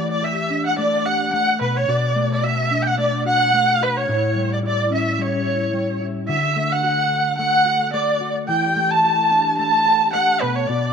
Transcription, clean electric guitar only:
0, 0, Header, 1, 2, 480
1, 0, Start_track
1, 0, Key_signature, 2, "major"
1, 0, Tempo, 550206
1, 1642, Time_signature, 4, 2, 24, 8
1, 9533, End_track
2, 0, Start_track
2, 0, Title_t, "Clean electric guitar"
2, 0, Program_c, 0, 27
2, 0, Note_on_c, 0, 52, 85
2, 0, Note_on_c, 0, 57, 59
2, 0, Note_on_c, 0, 67, 68
2, 185, Note_off_c, 0, 67, 0
2, 196, Note_on_c, 0, 67, 64
2, 438, Note_on_c, 0, 62, 61
2, 677, Note_off_c, 0, 57, 0
2, 680, Note_on_c, 0, 57, 67
2, 914, Note_off_c, 0, 67, 0
2, 925, Note_on_c, 0, 67, 54
2, 1159, Note_off_c, 0, 57, 0
2, 1162, Note_on_c, 0, 57, 64
2, 1400, Note_on_c, 0, 47, 67
2, 1451, Note_off_c, 0, 52, 0
2, 1456, Note_off_c, 0, 67, 0
2, 1628, Note_off_c, 0, 47, 0
2, 1638, Note_on_c, 0, 47, 86
2, 1644, Note_on_c, 0, 66, 71
2, 1665, Note_off_c, 0, 57, 0
2, 1882, Note_on_c, 0, 57, 63
2, 2116, Note_off_c, 0, 66, 0
2, 2127, Note_on_c, 0, 66, 61
2, 2360, Note_off_c, 0, 62, 0
2, 2363, Note_on_c, 0, 62, 60
2, 2595, Note_off_c, 0, 57, 0
2, 2598, Note_on_c, 0, 57, 61
2, 2828, Note_off_c, 0, 66, 0
2, 2838, Note_on_c, 0, 66, 61
2, 3080, Note_off_c, 0, 57, 0
2, 3084, Note_on_c, 0, 57, 62
2, 3313, Note_off_c, 0, 66, 0
2, 3324, Note_on_c, 0, 66, 61
2, 3559, Note_off_c, 0, 47, 0
2, 3563, Note_off_c, 0, 66, 0
2, 3563, Note_on_c, 0, 45, 82
2, 3568, Note_on_c, 0, 64, 70
2, 3615, Note_off_c, 0, 62, 0
2, 3795, Note_off_c, 0, 57, 0
2, 3798, Note_on_c, 0, 55, 59
2, 4029, Note_off_c, 0, 64, 0
2, 4039, Note_on_c, 0, 64, 66
2, 4278, Note_on_c, 0, 61, 61
2, 4513, Note_off_c, 0, 55, 0
2, 4523, Note_on_c, 0, 55, 66
2, 4748, Note_off_c, 0, 64, 0
2, 4759, Note_on_c, 0, 64, 62
2, 4991, Note_off_c, 0, 55, 0
2, 5001, Note_on_c, 0, 55, 59
2, 5230, Note_off_c, 0, 64, 0
2, 5241, Note_on_c, 0, 64, 59
2, 5483, Note_off_c, 0, 45, 0
2, 5483, Note_on_c, 0, 50, 87
2, 5489, Note_on_c, 0, 66, 69
2, 5534, Note_off_c, 0, 64, 0
2, 5535, Note_off_c, 0, 55, 0
2, 5718, Note_off_c, 0, 61, 0
2, 5722, Note_on_c, 0, 57, 62
2, 5956, Note_off_c, 0, 66, 0
2, 5960, Note_on_c, 0, 66, 62
2, 6443, Note_off_c, 0, 57, 0
2, 6446, Note_on_c, 0, 57, 65
2, 6675, Note_off_c, 0, 66, 0
2, 6679, Note_on_c, 0, 66, 62
2, 6919, Note_off_c, 0, 57, 0
2, 6922, Note_on_c, 0, 57, 64
2, 7156, Note_off_c, 0, 66, 0
2, 7160, Note_on_c, 0, 66, 58
2, 7401, Note_on_c, 0, 52, 83
2, 7402, Note_off_c, 0, 66, 0
2, 7405, Note_on_c, 0, 67, 67
2, 7427, Note_off_c, 0, 50, 0
2, 7638, Note_off_c, 0, 57, 0
2, 7642, Note_on_c, 0, 57, 62
2, 7876, Note_off_c, 0, 67, 0
2, 7887, Note_on_c, 0, 67, 67
2, 8124, Note_on_c, 0, 62, 60
2, 8361, Note_off_c, 0, 57, 0
2, 8364, Note_on_c, 0, 57, 61
2, 8594, Note_off_c, 0, 67, 0
2, 8605, Note_on_c, 0, 67, 62
2, 8846, Note_off_c, 0, 57, 0
2, 8850, Note_on_c, 0, 57, 59
2, 9093, Note_on_c, 0, 47, 64
2, 9134, Note_off_c, 0, 52, 0
2, 9137, Note_off_c, 0, 67, 0
2, 9314, Note_off_c, 0, 47, 0
2, 9324, Note_on_c, 0, 47, 84
2, 9329, Note_on_c, 0, 66, 69
2, 9350, Note_off_c, 0, 57, 0
2, 9533, Note_off_c, 0, 47, 0
2, 9533, Note_off_c, 0, 62, 0
2, 9533, Note_off_c, 0, 66, 0
2, 9533, End_track
0, 0, End_of_file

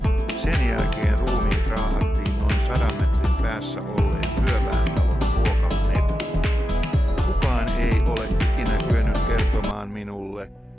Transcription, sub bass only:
0, 0, Header, 1, 2, 480
1, 0, Start_track
1, 0, Tempo, 491803
1, 47, Time_signature, 4, 2, 24, 8
1, 9477, End_track
2, 0, Start_track
2, 0, Title_t, "Sub bass"
2, 0, Program_c, 0, 38
2, 43, Note_on_c, 0, 29, 100
2, 158, Note_off_c, 0, 29, 0
2, 423, Note_on_c, 0, 29, 81
2, 507, Note_off_c, 0, 29, 0
2, 764, Note_on_c, 0, 29, 94
2, 878, Note_off_c, 0, 29, 0
2, 1142, Note_on_c, 0, 29, 89
2, 1332, Note_off_c, 0, 29, 0
2, 1383, Note_on_c, 0, 29, 99
2, 1695, Note_off_c, 0, 29, 0
2, 1726, Note_on_c, 0, 26, 89
2, 1929, Note_off_c, 0, 26, 0
2, 1963, Note_on_c, 0, 36, 104
2, 2078, Note_off_c, 0, 36, 0
2, 2342, Note_on_c, 0, 36, 85
2, 2426, Note_off_c, 0, 36, 0
2, 2683, Note_on_c, 0, 36, 94
2, 2798, Note_off_c, 0, 36, 0
2, 3061, Note_on_c, 0, 36, 93
2, 3305, Note_on_c, 0, 31, 105
2, 3319, Note_off_c, 0, 36, 0
2, 3387, Note_off_c, 0, 31, 0
2, 3884, Note_on_c, 0, 33, 99
2, 3999, Note_off_c, 0, 33, 0
2, 4267, Note_on_c, 0, 33, 85
2, 4348, Note_off_c, 0, 33, 0
2, 4608, Note_on_c, 0, 33, 97
2, 4721, Note_off_c, 0, 33, 0
2, 4990, Note_on_c, 0, 33, 91
2, 5176, Note_off_c, 0, 33, 0
2, 5229, Note_on_c, 0, 33, 101
2, 5538, Note_off_c, 0, 33, 0
2, 5571, Note_on_c, 0, 31, 89
2, 5771, Note_off_c, 0, 31, 0
2, 5808, Note_on_c, 0, 28, 101
2, 5921, Note_off_c, 0, 28, 0
2, 6188, Note_on_c, 0, 28, 88
2, 6269, Note_off_c, 0, 28, 0
2, 6531, Note_on_c, 0, 28, 97
2, 6642, Note_off_c, 0, 28, 0
2, 6906, Note_on_c, 0, 28, 96
2, 7094, Note_off_c, 0, 28, 0
2, 7145, Note_on_c, 0, 28, 97
2, 7456, Note_off_c, 0, 28, 0
2, 7491, Note_on_c, 0, 26, 91
2, 7691, Note_off_c, 0, 26, 0
2, 7727, Note_on_c, 0, 29, 97
2, 7840, Note_off_c, 0, 29, 0
2, 8106, Note_on_c, 0, 29, 86
2, 8188, Note_off_c, 0, 29, 0
2, 8450, Note_on_c, 0, 29, 93
2, 8561, Note_off_c, 0, 29, 0
2, 8827, Note_on_c, 0, 29, 92
2, 9015, Note_off_c, 0, 29, 0
2, 9066, Note_on_c, 0, 29, 100
2, 9377, Note_off_c, 0, 29, 0
2, 9406, Note_on_c, 0, 26, 88
2, 9477, Note_off_c, 0, 26, 0
2, 9477, End_track
0, 0, End_of_file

